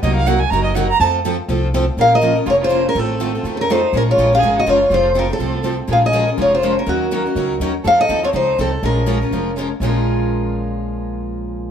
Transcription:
X:1
M:4/4
L:1/16
Q:"Swing" 1/4=245
K:Bbm
V:1 name="Steel-string acoustic guitar"
z16 | z16 | f2 e4 z2 d2 c4 B2 | =A8- A3/2 A/2 B2 c4 |
B2 d4 f4 e2 d4 | c4 B2 =A8 z2 | f2 e4 z2 d2 c4 B2 | G12 z4 |
f2 e4 d2 c4 =A4 | B12 z4 | z16 | z16 |]
V:2 name="Violin"
e2 f2 g2 a2 b2 e2 g2 b2 | =a2 z12 z2 | B2 B4 z2 F2 F4 D2 | C8- C3/2 C/2 D2 E4 |
D2 F4 A4 G2 F4 | F4 F2 C8 z2 | A2 A4 z2 F2 F4 D2 | B,12 z4 |
=A2 A4 F2 E4 C4 | D12 z4 | z16 | z16 |]
V:3 name="Steel-string acoustic guitar"
[C,G,B,EB]2 z2 [C,G,B,EB]2 z2 [C,G,B,EB]2 z2 [C,G,B,EB]2 z2 | [F,CF=A]2 z2 [F,CFA]2 z2 [F,CFA]2 z2 [F,CFA]2 z2 | [F,B,DFB]2 z2 [F,B,DFB]2 [DFB]2 [F,B,DFB]2 z2 [F,B,DFB]2 z2 | [E,=A,CF=A]2 z2 [E,A,CFA]2 [CFA]2 [E,A,CFA]2 z2 [E,A,CFA]2 z2 |
[F,A,DFB]2 z2 [F,A,DFB]2 [DFB]2 [F,A,DFB]2 z2 [F,A,DFB]2 z2 | [F,CF=A]2 z2 [F,CFA]2 [CFA]2 [F,CFA]2 z2 [F,CFA]2 z2 | [F,A,DFB]2 z2 [F,A,DFB]2 [DFB]2 [F,A,DFB]2 z2 [F,A,DFB]2 z2 | [E,G,DEB]2 z2 [E,G,DEB]2 [DEB]2 [E,G,DEB]2 z2 [E,G,DEB]2 z2 |
[F,CE=A]2 z2 [F,CEA]2 [CEA]2 [F,CEA]2 z2 [F,CEA]2 z2 | [F,A,DFB]2 z2 [F,A,DFB]2 [DFB]2 [F,A,DFB]2 z2 [F,A,DFB]2 z2 | [B,,F,A,DFB]16- | [B,,F,A,DFB]16 |]
V:4 name="Steel-string acoustic guitar"
[C,G,B,EB]2 z2 [C,G,B,EB]2 z2 [C,G,B,EB]2 z2 [C,G,B,EB]2 z2 | [F,=A,CF=A]2 z2 [F,A,CFA]2 z2 [F,A,CFA]2 z2 [F,A,CFA]2 z2 | [F,B,DFB]2 z2 [F,B,DFB]2 z2 [F,B,DFB]2 z2 [F,B,DFB]2 z2 | [E,=A,CF=A]2 z2 [E,A,CFA]2 z2 [E,A,CFA]2 z2 [E,A,CFA]2 z2 |
[F,A,DFB]2 z2 [F,A,DFB]2 z2 [F,A,DFB]2 z2 [F,A,DFB]2 z2 | [F,=A,CF=A]2 z2 [F,A,CFA]2 z2 [F,A,CFA]2 z2 [F,A,CFA]2 z2 | [F,A,DFB]2 z2 [F,A,DFB]2 z2 [F,A,DFB]2 z2 [F,A,DFB]2 z2 | [E,G,DEB]2 z2 [E,G,DEB]2 z2 [E,G,DEB]2 z2 [E,G,DEB]2 z2 |
[F,CE=A]2 z2 [F,CEA]2 z2 [F,CEA]2 z2 [F,CEA]2 z2 | [F,A,DFB]2 z2 [F,A,DFB]2 z2 [F,A,DFB]2 z2 [F,A,DFB]2 z2 | [B,,F,A,DFB]16- | [B,,F,A,DFB]16 |]
V:5 name="Upright bass" clef=bass
C,,8 G,,,8 | F,,8 C,,8 | B,,,8 F,,,8 | =A,,,8 F,,8 |
B,,,4 B,,,4 A,,,4 G,,,4 | F,,,8 C,,8 | B,,,8 F,,,8 | E,,8 D,,4 E,,4 |
F,,4 E,,4 D,,4 C,,4 | B,,,8 F,,,8 | B,,,16- | B,,,16 |]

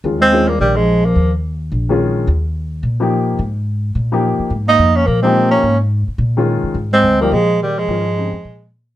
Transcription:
X:1
M:4/4
L:1/8
Q:"Swing" 1/4=214
K:Ebmix
V:1 name="Upright piano"
[E,A,DF] z [E,A,DF] z4 z | z4 z [E,A,DF]3 | z4 z [F,B,EG]3 | z4 z [F,B,EG]3 |
z4 z [F,B,EG]3 | z4 z [E,A,DF]3 | z3 [F,B,EG] z4 | [E,A,DF] z [D,G,CE] z4 z |]
V:2 name="Tenor saxophone"
z C2 B, G, A,2 B,- | B, z6 z | z8 | z8 |
z E2 D B, C2 D- | D z6 z | z C2 B, A,2 G, A,- | A,6 z2 |]
V:3 name="Bass clarinet" clef=bass
z A,2 G, E, F,2 F,- | F, z6 z | z8 | z8 |
z B,2 B, F, A,2 B,- | B, z6 z | z A,2 G, F,2 E, F,- | F,6 z2 |]
V:4 name="Upright bass" clef=bass
E,,4 B,,,4 | E,,4 B,,,4 | E,,4 B,,4 | A,,4 B,,3 z |
A,,2 F,,2 B,,4 | A,,3 z B,,3 z | A,,2 =D,,2 B,,4 | A,,3 F,, B,,4 |]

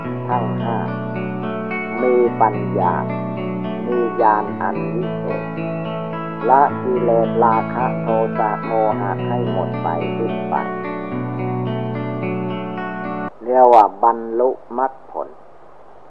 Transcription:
X:1
M:4/4
L:1/8
Q:1/4=108
K:Bdor
V:1 name="Clean electric guitar"
B,, F, A, D F, A, F D | B,, F, A, D F, A, F D | A,, E, A, C E, A, E C | A,, E, A, C E, A, E C |
B,, F, A, D F, A, F D | B,, F, A, D F, A, F D |]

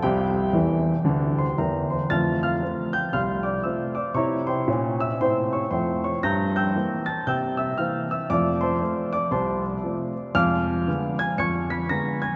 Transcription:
X:1
M:4/4
L:1/8
Q:"Swing" 1/4=116
K:F
V:1 name="Grand piano"
[Gg]4- [Gg] [cc'] [Bgb] [cc'] | [af'a'] [fc'f']2 [gg'] [fc'f'] [dd'] [ee'] [dd'] | [_db_d'] [cgc']2 [ee'] [cgc'] [dd'] [cgc'] [dd'] | [bg'b'] [ge'g']2 [aa'] [ge'g'] [ee'] [ff'] [ee'] |
[dd'] [cac']2 [dd'] [cac'] z3 | [fd'f']3 [_a_a'] [_d'a'_d''] [_c'_c''] [bb'] [aa'] |]
V:2 name="Grand piano" clef=bass
[C,,C,]2 [E,,E,]2 [D,,D,]2 [E,,E,]2 | [F,,A,]2 [F,A,C]2 C,,2 [F,A,C]2 | [C,E]2 [B,,_D]2 [A,,C]2 [F,,A,]2 | G,,2 [E,B,C]2 C,2 [E,B,C]2 |
[F,,A,]2 [F,A,C]2 C,,2 [F,A,C]2 | [F,,_A,]2 [D,A,_C]2 F,,2 [D,A,C]2 |]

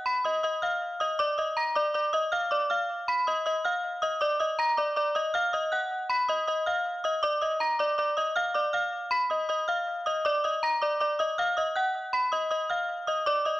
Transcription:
X:1
M:4/4
L:1/8
Q:1/4=159
K:Ebm
V:1 name="Synth bell"
[=b=b'] [^d^d'] [dd'] [ff']2 [dd'] [=d=d'] [^d^d'] | [bb'] [=d=d'] [dd'] [ee'] [ff'] [dd'] [ff']2 | [=b=b'] [ee'] [ee'] [ff']2 [ee'] [=d=d'] [ee'] | [bb'] [=d=d'] [dd'] [ee'] [ff'] [ee'] [gg']2 |
[=b=b'] [^d^d'] [dd'] [ff']2 [dd'] [=d=d'] [^d^d'] | [bb'] [=d=d'] [dd'] [ee'] [ff'] [dd'] [ff']2 | [=b=b'] [ee'] [ee'] [ff']2 [ee'] [=d=d'] [ee'] | [bb'] [=d=d'] [dd'] [ee'] [ff'] [ee'] [gg']2 |
[=b=b'] [^d^d'] [dd'] [ff']2 [dd'] [=d=d'] [^d^d'] |]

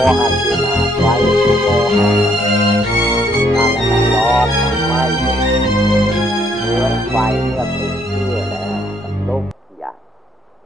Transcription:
X:1
M:4/4
L:1/8
Q:1/4=128
K:Fm
V:1 name="Violin section"
a'2 f'2 c'4 | f'4 d''2 d'' c'' | b'3 a' g'3 b' | c'2 a'2 g'2 =e' f' |
=e'2 f'4 z2 |]
V:2 name="Violin section"
a2 f2 c4 | f4 d'2 d' c' | b3 a g3 b | c2 a2 g2 =e f |
=e2 f4 z2 |]
V:3 name="Viola section"
A8- | A2 c2 B2 A2 | G2 B4 c2- | c2 F4 G2 |
A6- A z |]
V:4 name="Cello section" clef=bass
F,, F,, F,, F,, F,, F,, F,, F,, | A,,2 A,2 B,,2 F,,2 | B,,2 D,2 =E,2 C,2 | A,,2 A,2 B,,2 C,2 |
F,,2 G,,2 A,,2 G,,2 |]
V:5 name="Double bass section" clef=bass
F,,, F,,, F,,, F,,, F,,, F,,, F,,, F,,, | A,,,2 A,,2 B,,,2 F,,,2 | B,,,2 D,,2 =E,,2 C,,2 | A,,,2 A,,2 B,,,2 C,,2 |
F,,,2 G,,,2 A,,,2 G,,,2 |]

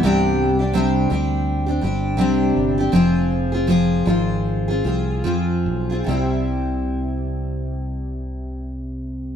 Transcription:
X:1
M:4/4
L:1/16
Q:"Swing 16ths" 1/4=77
K:C
V:1 name="Steel-string acoustic guitar"
[C,G,CDG]3 [CDG] [C,G,CDG]2 [G,CDG]3 [CDG] [G,CDG]2 [C,G,CDG]3 [CDG] | [F,CF_A]3 [CFA] [F,CFA]2 [F,CFA]3 [CFA] [F,CFA]2 [F,CFA]3 [CFA] | [C,G,CEG]16 |]
V:2 name="Fingered electric bass" clef=bass
C,,6 D,,4 G,,,2 C,,2 G,,,2 | F,,,6 _A,,,4 C,,2 F,,2 B,,,2 | C,,16 |]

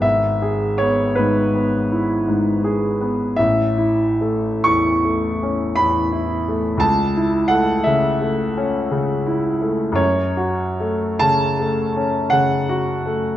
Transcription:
X:1
M:9/8
L:1/8
Q:3/8=55
K:Alyd
V:1 name="Grand piano"
e2 c B4- B z | e3 c'3 b3 | a2 f e4- e z | c3 a3 f3 |]
V:2 name="Grand piano"
G,,, G B, G,, B, E G,, G B, | A,,, E A, E,, A, C E,, E A, | C,, E A, C, A, C C, E A, | F,, F A, C, A, C C, F A, |]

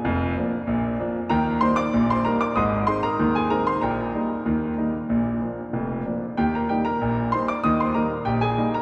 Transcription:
X:1
M:2/4
L:1/16
Q:1/4=95
K:Eb
V:1 name="Grand piano"
[Afa]6 z2 | [Bgb]2 [cc'] [dd']2 [cc'] [Bb] [dd'] | [ec'e']2 [cc'] [Bb]2 [Aa] [Bb] [cc'] | [Bgb]8- |
[Bgb]4 z4 | [Gg] [Bb] [Gg] [Bb]3 [cc'] [dd'] | [ee'] [cc'] [Bb]2 [Gg] [Aa]2 [Bb] |]
V:2 name="Grand piano" clef=bass
[F,,,F,,]2 [F,B,D]2 [B,,,B,,]2 [F,B,D]2 | [E,,E,]2 [G,B,E]2 [B,,,B,,]2 [G,B,E]2 | [A,,,A,,]2 [A,CE]2 [E,,E,]2 [A,CE]2 | [B,,,B,,]2 [G,B,E]2 [E,,E,]2 [G,B,E]2 |
[B,,,B,,]2 [F,B,D]2 [F,,,F,,]2 [F,B,D]2 | [E,,E,]2 [G,B,E]2 [B,,,B,,]2 [G,B,E]2 | [E,,E,]2 [G,B,E]2 [B,,,B,,]2 [G,B,E]2 |]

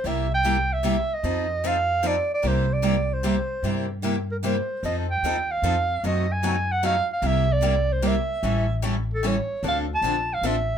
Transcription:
X:1
M:3/4
L:1/8
Q:"Swing" 1/4=150
K:Cmix
V:1 name="Clarinet"
e g2 e2 _e- | _e2 f2 d d | c d2 c3- | c z2 B c2 |
_e g2 f3 | ^d _a2 ^f =f f | e d2 c e2- | e2 z A ^c2 |
f a2 f e2 |]
V:2 name="Steel-string acoustic guitar"
[C,G,B,EG] z [C,G,B,EG] z [C,G,B,EG] z | [F,C_EA] z [F,CEA] z [F,CEA] z | [C,G,B,EG] z [C,G,B,EG] z [C,G,B,EG] z | [C,G,B,EG] z [C,G,B,EG] z [C,G,B,EG] z |
[F,C_EA] z [F,CEA] z [F,CEA] z | [C,^F,A,^D^F] z [C,F,A,DF] z [C,F,A,DF] z | [C,G,B,EG] z [C,G,B,EG] z [C,G,B,EG] z | [E,G,^CEA] z [E,G,CEA] z [E,G,CEA] z |
[D,F,CDA] z [D,F,CDA] z [D,F,CDA] z |]
V:3 name="Steel-string acoustic guitar"
[C,G,B,EG] z [C,G,B,EG] z [C,G,B,EG] z | [F,C_EA] z [F,CEA] z [F,CEA] z | [C,G,B,EG] z [C,G,B,EG] z [C,G,B,EG] z | [C,G,B,EG] z [C,G,B,EG] z [C,G,B,EG] z |
[F,C_EA] z [F,CEA] z [F,CEA] z | [^F,C^DA] z [F,CDA] z [F,CDA] z | [C,G,B,EG] z [C,G,B,EG] z [C,G,B,EG] z | [E,G,^CEA] z [E,G,CEA] z [E,G,CEA] z |
[D,F,CDA] z [D,F,CDA] z [D,F,CDA] z |]
V:4 name="Upright bass" clef=bass
C,,6 | F,,6 | C,,6 | G,,6 |
F,,2 _E,,2 F,,2 | ^F,,6 | C,,6 | A,,,6 |
D,,2 B,,,2 A,,,2 |]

